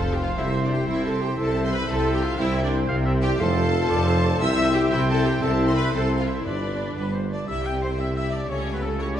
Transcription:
Already playing: F1 F2 C4 F4 A4 C5 F5 A5 C6
0.12 G4 G5
0.21 F4 F5
0.36 C2 C3 C4 E4 C5 E5
0.63 D4 D5
0.71 G4 G5
0.87 C2 C3 C4 E4 C5 E5
1.03 A4 A5
1.20 G4 G5
1.36 C2 C3 C4 E4 A4 C5 E5 A5 C6
1.63 C5 C6
1.71 B4 B5
1.86 C2 C3 C4 E4 A4 C5 E5 A5
2.12 G4 G5
2.21 F4 F5
2.38 C2 C3 C4 E4 C5 E5 G5
2.63 D4 D5
2.88 C2 C3 F5
3.05 E5
3.22 G4 D5 G5
3.38 F1 F2 C4 F4 A4 C5 F5 A5 C6
3.90 F1 F2 D5
4.08 C5
4.26 D5
4.40 C2 C3 C4 E4 C5 E5 E6
4.74 G4 G5
4.91 C2 C3 C4 E4 C5 E5 G5
5.08 A4 A5
5.24 G4 G5
5.41 C2 C3 C4 E4 A4 C5 E5 A5 C6
5.67 C5 C6
5.74 B4 B5
5.92 C2 C3 C4 E4 A4 C5 A5
6.17 F4 F5
6.25 E4 E5
6.42 G1 G2 B3 D4 B4 D5 B5
6.95 G1 G2 G3 B3 B4
7.12 C4 C5
7.22 B3
7.30 A3 D4 D5
7.46 C2 C3 G3 E4 G4 E5
7.64 G4 G5
7.81 C4 C5
7.97 G3 E4 G4 E5
8.14 E4 E5
8.32 D4 D5
8.48 C#2 C#3 A3 C#4 G4 A4 C#5
8.74 B3 B4
8.82 A3 A4
8.99 A3 C#4 E4 G4 C#5
9.15 D5

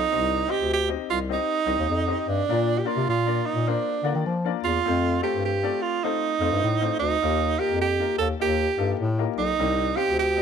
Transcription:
Already playing: D#4
0.12 C2 C3 C4 D#4 G4 C5 D#5
0.48 C4 D#4 G4 C5 D#5
0.60 D2
0.73 G4
0.88 C4 D#4 G4 C5 D#5
1.08 C2 F4
1.29 C4 D#4 G4 C5 D#5
1.66 C2 C4 D#4 G4 C5 D#5
1.78 D#2
1.89 F2
2.07 C4 D#4 G4 C5 D#5
2.19 D#4
2.26 G2 D4
2.48 A#2 A#3 D4 F4 A#4 D5
2.79 G4
2.84 A#3 D4 F4 A#4 D5
2.97 C3
3.08 A#2 F4
3.26 A#3 D4 F4 A#4 D5
3.46 D#4
3.55 A#2
3.67 A#3 D4 F4 A#4 C5
4.03 D3 A#3 D4 F4 A#4 D5
4.15 D#3
4.26 F3
4.44 A#3 D4 F4 A#4 D5
4.63 E2 F4
4.85 F2 A3 C4 F4 A4 C5
5.22 A3 C4 F4 G4 A4 C5
5.34 G2
5.45 G4
5.63 A3 C4 F4 A4 D5
5.82 F4
6.04 A3 C4 D#4 F4 A4 C5
6.40 F2 A3 C4 F4 A4 C5
6.52 G2
6.63 A2
6.80 A3 C4 F4 A4 C5
6.99 D2 D#4
7.22 D#2 D#3 A#3 D#4 F4 G4 A#4
7.58 A#3 D#4 F4 G4 A#4
7.70 F2
7.82 G4
7.99 A#3 D#4 F4 G4 A#4
8.18 D#2 A4
8.40 D#2 A#3 D#4 F4 G4 A#4
8.77 G2 A#3 D#4 F4 G4 A4
9.00 A2
9.18 A#3 D#4 F4 G4 A#4
9.36 B1 D#4
9.59 C2 C3 C4 D#4 G4 C5 D#5
9.96 C4 D#4 G4 C5 F5
10.07 D2
10.19 G4
10.37 C4 D#4 G4 C5 D#5

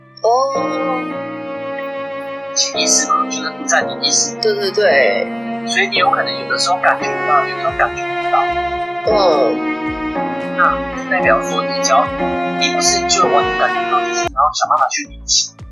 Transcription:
0.54 A#1 D#4 A#4 C#5 F5
1.11 C#4
2.74 C2 C4 A4 D#5 F5
3.81 C#2 A#3 A#4 C#5 F5
4.63 G#3
4.90 C#2 A#3 A#4 C#5 F5
5.96 C#2 C#4 A#4 C#5 F5
7.01 C#2 F#4 G#4 C#5 G#5
7.54 F4
9.10 D#2 D#4 F#4 C5 G#5
10.15 F2 C#4 F4 C#5 G#5
10.93 C4
11.18 F2 C#4 F4 C#5 G#5
12.19 F2 F4 C#5 G#5
13.22 D#2 F#4 A#4 A#5
13.75 F4

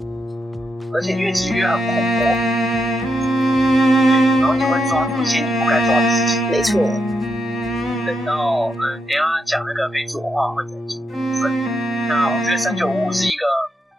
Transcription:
Already playing: A#2
1.00 F#3
1.51 A#3
3.05 C4
4.59 C#4
5.10 A#3
6.68 G#3
7.21 A#3
7.81 B3
7.97 A#3
8.15 B3
8.31 A#3
9.46 A#2
11.11 C4
11.65 A#3
12.72 F#3

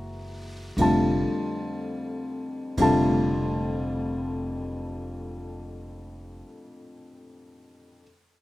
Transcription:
Already playing: F#1 E3 G#3 A#3 F#4 E5 A#5
0.77 F1 F2 D3 G3 A3 F4, kick, ride
0.82 A5
2.77 F1 F2 D3 G3 A3 F4, kick, ride
2.82 A5

